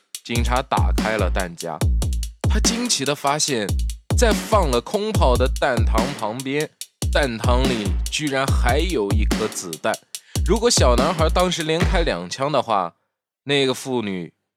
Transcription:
0.15 closed hi-hat medium
0.35 kick medium
0.35 closed hi-hat medium
0.46 closed hi-hat soft
0.56 closed hi-hat medium
0.77 kick loud
0.77 closed hi-hat soft
0.98 snare loud
0.98 closed hi-hat medium
1.19 kick medium
1.19 closed hi-hat soft
1.40 closed hi-hat medium
1.60 closed hi-hat medium
1.81 kick loud
1.81 closed hi-hat medium
2.02 kick medium
2.02 closed hi-hat medium
2.13 closed hi-hat soft
2.23 closed hi-hat soft
2.44 kick loud
2.44 closed hi-hat soft
2.65 snare loud
2.65 closed hi-hat medium
2.85 closed hi-hat soft
3.06 closed hi-hat medium
3.27 closed hi-hat medium
3.48 closed hi-hat medium
3.69 kick medium
3.69 closed hi-hat medium
3.79 closed hi-hat soft
3.90 closed hi-hat soft
4.10 kick loud
4.10 closed hi-hat soft
4.31 snare loud
4.31 closed hi-hat medium
4.52 kick medium
4.52 closed hi-hat soft
4.63 closed hi-hat soft
4.73 closed hi-hat medium
4.94 closed hi-hat medium
5.15 kick loud
5.15 closed hi-hat medium
5.35 kick medium
5.35 closed hi-hat medium
5.46 closed hi-hat soft
5.56 closed hi-hat soft
5.77 kick loud
5.77 closed hi-hat soft
5.98 snare loud
5.98 closed hi-hat medium
6.19 closed hi-hat soft
6.40 closed hi-hat medium
6.60 closed hi-hat medium
6.81 closed hi-hat medium
7.02 kick medium
7.02 closed hi-hat medium
7.13 closed hi-hat soft
7.23 closed hi-hat soft
7.44 kick loud
7.44 closed hi-hat soft
7.65 snare loud
7.65 closed hi-hat medium
7.85 kick medium
7.85 closed hi-hat soft
8.06 closed hi-hat medium
8.27 closed hi-hat medium
8.48 kick loud
8.48 closed hi-hat medium
8.69 kick medium
8.69 closed hi-hat medium
8.79 closed hi-hat soft
8.90 closed hi-hat medium
9.10 kick loud
9.10 closed hi-hat medium
9.31 snare loud
9.31 closed hi-hat medium
9.52 closed hi-hat medium
9.73 closed hi-hat medium
9.94 closed hi-hat medium
10.15 closed hi-hat medium
10.35 kick medium
10.35 closed hi-hat medium
10.46 closed hi-hat soft
10.56 closed hi-hat medium
10.77 kick loud
10.77 closed hi-hat medium
10.98 snare loud
10.98 closed hi-hat medium
11.19 kick medium
11.19 closed hi-hat medium
11.29 closed hi-hat soft
11.40 closed hi-hat medium
11.60 closed hi-hat medium
11.81 kick loud
11.81 snare loud
11.81 clap medium

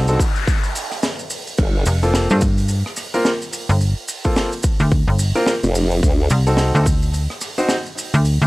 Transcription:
0.00 0.18 C2 loud
0.00 noise sweep medium
0.08 0.17 C4 medium
0.08 0.17 D#4 medium
0.08 0.17 F#4 medium
0.08 0.17 A4 medium
0.08 open hi-hat soft
0.08 maracas soft
0.20 kick loud
0.20 open hi-hat medium
0.20 maracas medium
0.36 cross-stick soft
0.36 open hi-hat medium
0.36 maracas soft
0.38 cross-stick soft
0.44 cross-stick soft
0.47 kick loud
0.47 cross-stick soft
0.47 open hi-hat medium
0.47 maracas medium
0.53 cross-stick soft
0.57 cross-stick soft
0.64 open hi-hat soft
0.64 maracas soft
0.75 open hi-hat medium
0.75 maracas medium
0.91 cross-stick soft
0.91 open hi-hat soft
0.91 maracas soft
1.03 snare loud
1.03 open hi-hat medium
1.03 maracas medium
1.19 open hi-hat soft
1.19 maracas soft
1.22 open hi-hat soft
1.28 open hi-hat soft
1.28 maracas medium
1.31 open hi-hat medium
1.31 open hi-hat soft
1.37 open hi-hat soft
1.40 open hi-hat soft
1.47 open hi-hat medium
1.47 maracas soft
1.58 1.84 G1 medium
1.58 kick loud
1.58 open hi-hat medium
1.58 crash medium
1.58 maracas medium
1.75 open hi-hat soft
1.86 2.28 F1 loud
1.86 open hi-hat medium
1.86 maracas medium
2.03 2.27 A#3 medium
2.03 2.27 C4 medium
2.03 2.27 F4 medium
2.03 2.27 A4 medium
2.03 open hi-hat soft
2.03 maracas soft
2.14 snare loud
2.14 open hi-hat medium
2.14 maracas medium
2.30 2.83 G2 loud
2.30 2.40 A#3 medium
2.30 2.40 C4 medium
2.30 2.39 F4 medium
2.30 2.40 A4 medium
2.30 open hi-hat soft
2.30 maracas soft
2.34 open hi-hat soft
2.37 open hi-hat soft
2.40 kick loud
2.40 open hi-hat soft
2.40 maracas medium
2.42 open hi-hat medium
2.42 open hi-hat soft
2.46 open hi-hat soft
2.51 open hi-hat soft
2.54 open hi-hat soft
2.54 maracas soft
2.58 open hi-hat medium
2.68 open hi-hat medium
2.68 maracas medium
2.86 cross-stick medium
2.86 open hi-hat soft
2.96 cross-stick soft
2.96 open hi-hat medium
2.96 maracas medium
3.14 3.29 A#3 medium
3.14 3.29 C4 medium
3.14 3.29 F4 medium
3.14 3.29 A#4 loud
3.14 open hi-hat medium
3.14 maracas soft
3.25 snare loud
3.25 open hi-hat medium
3.25 maracas medium
3.42 open hi-hat soft
3.42 maracas soft
3.53 open hi-hat medium
3.53 maracas medium
3.69 3.94 G1 loud
3.69 open hi-hat medium
3.69 maracas soft
3.81 open hi-hat medium
3.81 maracas medium
3.97 open hi-hat soft
4.08 open hi-hat medium
4.08 maracas loud
4.24 4.49 A#3 medium
4.24 4.49 C4 medium
4.24 4.49 F4 medium
4.24 4.49 A4 medium
4.24 kick medium
4.24 open hi-hat soft
4.24 maracas soft
4.36 snare loud
4.36 open hi-hat medium
4.36 maracas medium
4.52 open hi-hat soft
4.52 maracas soft
4.63 kick loud
4.63 open hi-hat medium
4.63 maracas medium
4.79 5.05 D2 loud
4.79 cross-stick soft
4.79 open hi-hat medium
4.79 maracas soft
4.91 kick loud
4.91 open hi-hat medium
4.91 maracas soft
5.08 5.33 G1 loud
5.08 open hi-hat soft
5.19 open hi-hat medium
5.19 maracas medium
5.35 5.51 A#3 medium
5.35 5.51 C4 medium
5.35 5.51 F4 medium
5.35 5.51 A#4 loud
5.35 cross-stick soft
5.35 open hi-hat medium
5.35 maracas soft
5.47 snare loud
5.47 open hi-hat medium
5.47 maracas medium
5.63 6.01 F1 medium
5.63 open hi-hat soft
5.63 maracas soft
5.75 open hi-hat medium
5.75 maracas loud
5.91 open hi-hat medium
5.91 maracas soft
6.03 6.29 D2 loud
6.03 kick loud
6.03 maracas medium
6.20 open hi-hat soft
6.29 6.72 C2 loud
6.29 open hi-hat medium
6.29 maracas medium
6.47 6.71 C4 medium
6.47 6.71 D#4 medium
6.47 6.71 F#4 medium
6.47 6.71 A4 medium
6.47 open hi-hat soft
6.47 maracas soft
6.57 snare loud
6.57 open hi-hat medium
6.57 maracas medium
6.74 7.28 D2 medium
6.74 6.84 C4 medium
6.74 6.84 D#4 medium
6.74 6.84 F#4 medium
6.74 6.84 A4 medium
6.74 open hi-hat soft
6.74 maracas soft
6.86 kick loud
6.86 open hi-hat medium
6.86 maracas medium
7.02 open hi-hat medium
7.02 maracas soft
7.14 open hi-hat medium
7.14 maracas medium
7.30 cross-stick soft
7.30 open hi-hat soft
7.41 cross-stick soft
7.41 open hi-hat medium
7.41 maracas medium
7.58 7.74 C4 medium
7.58 7.74 D#4 medium
7.58 7.74 F#4 medium
7.58 7.74 C5 loud
7.58 open hi-hat medium
7.58 maracas soft
7.69 snare loud
7.69 open hi-hat medium
7.69 maracas medium
7.86 maracas soft
7.97 open hi-hat medium
7.97 maracas loud
8.14 8.39 D2 loud
8.14 open hi-hat soft
8.14 maracas soft
8.25 open hi-hat medium
8.25 maracas medium
8.41 8.46 D2 loud
8.41 open hi-hat soft
8.41 maracas soft

